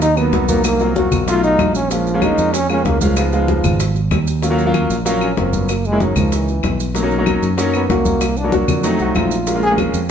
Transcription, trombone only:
0, 0, Header, 1, 2, 480
1, 0, Start_track
1, 0, Tempo, 314961
1, 991, Time_signature, 4, 2, 24, 8
1, 15400, End_track
2, 0, Start_track
2, 0, Title_t, "Trombone"
2, 0, Program_c, 0, 57
2, 27, Note_on_c, 0, 63, 109
2, 273, Note_on_c, 0, 59, 101
2, 296, Note_off_c, 0, 63, 0
2, 755, Note_on_c, 0, 58, 92
2, 778, Note_off_c, 0, 59, 0
2, 980, Note_off_c, 0, 58, 0
2, 989, Note_on_c, 0, 58, 93
2, 1436, Note_off_c, 0, 58, 0
2, 1468, Note_on_c, 0, 66, 94
2, 1916, Note_off_c, 0, 66, 0
2, 1952, Note_on_c, 0, 65, 112
2, 2175, Note_off_c, 0, 65, 0
2, 2189, Note_on_c, 0, 63, 106
2, 2637, Note_off_c, 0, 63, 0
2, 2674, Note_on_c, 0, 61, 94
2, 2913, Note_on_c, 0, 53, 92
2, 2936, Note_off_c, 0, 61, 0
2, 3398, Note_on_c, 0, 63, 98
2, 3420, Note_off_c, 0, 53, 0
2, 3880, Note_on_c, 0, 61, 107
2, 3903, Note_off_c, 0, 63, 0
2, 4112, Note_off_c, 0, 61, 0
2, 4121, Note_on_c, 0, 61, 97
2, 4367, Note_on_c, 0, 58, 88
2, 4390, Note_off_c, 0, 61, 0
2, 4592, Note_off_c, 0, 58, 0
2, 4601, Note_on_c, 0, 53, 81
2, 6216, Note_off_c, 0, 53, 0
2, 7957, Note_on_c, 0, 61, 82
2, 8211, Note_on_c, 0, 60, 80
2, 8234, Note_off_c, 0, 61, 0
2, 8448, Note_on_c, 0, 59, 80
2, 8470, Note_off_c, 0, 60, 0
2, 8695, Note_on_c, 0, 58, 79
2, 8718, Note_off_c, 0, 59, 0
2, 8927, Note_on_c, 0, 56, 95
2, 8950, Note_off_c, 0, 58, 0
2, 9172, Note_on_c, 0, 54, 82
2, 9195, Note_off_c, 0, 56, 0
2, 9404, Note_off_c, 0, 54, 0
2, 9415, Note_on_c, 0, 53, 73
2, 9656, Note_on_c, 0, 52, 79
2, 9679, Note_off_c, 0, 53, 0
2, 10606, Note_off_c, 0, 52, 0
2, 11809, Note_on_c, 0, 59, 87
2, 12049, Note_on_c, 0, 58, 79
2, 12071, Note_off_c, 0, 59, 0
2, 12761, Note_on_c, 0, 62, 90
2, 12784, Note_off_c, 0, 58, 0
2, 12997, Note_off_c, 0, 62, 0
2, 13717, Note_on_c, 0, 66, 97
2, 13960, Note_on_c, 0, 65, 78
2, 13983, Note_off_c, 0, 66, 0
2, 14667, Note_off_c, 0, 65, 0
2, 14676, Note_on_c, 0, 68, 107
2, 14818, Note_off_c, 0, 68, 0
2, 15400, End_track
0, 0, End_of_file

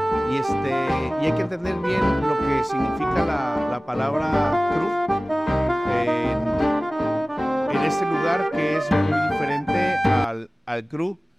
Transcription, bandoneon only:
0, 0, Header, 1, 2, 480
1, 0, Start_track
1, 0, Key_signature, -2, "minor"
1, 0, Tempo, 382166
1, 1112, Time_signature, 3, 2, 24, 8
1, 12866, End_track
2, 0, Start_track
2, 0, Title_t, "Bandoneon"
2, 0, Program_c, 0, 23
2, 0, Note_on_c, 0, 69, 81
2, 542, Note_off_c, 0, 69, 0
2, 551, Note_on_c, 0, 67, 72
2, 867, Note_off_c, 0, 67, 0
2, 886, Note_on_c, 0, 65, 78
2, 1126, Note_off_c, 0, 65, 0
2, 1134, Note_on_c, 0, 67, 77
2, 1237, Note_off_c, 0, 67, 0
2, 1386, Note_on_c, 0, 63, 71
2, 1814, Note_off_c, 0, 63, 0
2, 2302, Note_on_c, 0, 71, 84
2, 2747, Note_off_c, 0, 71, 0
2, 2793, Note_on_c, 0, 69, 87
2, 3344, Note_off_c, 0, 69, 0
2, 3383, Note_on_c, 0, 67, 73
2, 3717, Note_off_c, 0, 67, 0
2, 3765, Note_on_c, 0, 66, 74
2, 3977, Note_off_c, 0, 66, 0
2, 4003, Note_on_c, 0, 67, 77
2, 4066, Note_off_c, 0, 67, 0
2, 4134, Note_on_c, 0, 63, 49
2, 4222, Note_off_c, 0, 63, 0
2, 4242, Note_on_c, 0, 62, 60
2, 4680, Note_off_c, 0, 62, 0
2, 5185, Note_on_c, 0, 63, 68
2, 5436, Note_off_c, 0, 63, 0
2, 5442, Note_on_c, 0, 62, 77
2, 5680, Note_on_c, 0, 65, 84
2, 5684, Note_off_c, 0, 62, 0
2, 6348, Note_off_c, 0, 65, 0
2, 6393, Note_on_c, 0, 67, 86
2, 6501, Note_off_c, 0, 67, 0
2, 6648, Note_on_c, 0, 63, 83
2, 7130, Note_off_c, 0, 63, 0
2, 7139, Note_on_c, 0, 65, 86
2, 7566, Note_off_c, 0, 65, 0
2, 7619, Note_on_c, 0, 63, 79
2, 8082, Note_off_c, 0, 63, 0
2, 8101, Note_on_c, 0, 63, 77
2, 8300, Note_off_c, 0, 63, 0
2, 8324, Note_on_c, 0, 62, 82
2, 8529, Note_off_c, 0, 62, 0
2, 8562, Note_on_c, 0, 65, 80
2, 8657, Note_off_c, 0, 65, 0
2, 8679, Note_on_c, 0, 63, 78
2, 9110, Note_off_c, 0, 63, 0
2, 9153, Note_on_c, 0, 62, 68
2, 9252, Note_off_c, 0, 62, 0
2, 9268, Note_on_c, 0, 60, 81
2, 9629, Note_off_c, 0, 60, 0
2, 9637, Note_on_c, 0, 62, 75
2, 9685, Note_off_c, 0, 62, 0
2, 9727, Note_on_c, 0, 67, 81
2, 10649, Note_off_c, 0, 67, 0
2, 10976, Note_on_c, 0, 75, 60
2, 11080, Note_off_c, 0, 75, 0
2, 11208, Note_on_c, 0, 74, 84
2, 11313, Note_off_c, 0, 74, 0
2, 11450, Note_on_c, 0, 77, 87
2, 11668, Note_off_c, 0, 77, 0
2, 11691, Note_on_c, 0, 79, 91
2, 11908, Note_off_c, 0, 79, 0
2, 11931, Note_on_c, 0, 81, 99
2, 12035, Note_off_c, 0, 81, 0
2, 12159, Note_on_c, 0, 79, 103
2, 12866, Note_off_c, 0, 79, 0
2, 12866, End_track
0, 0, End_of_file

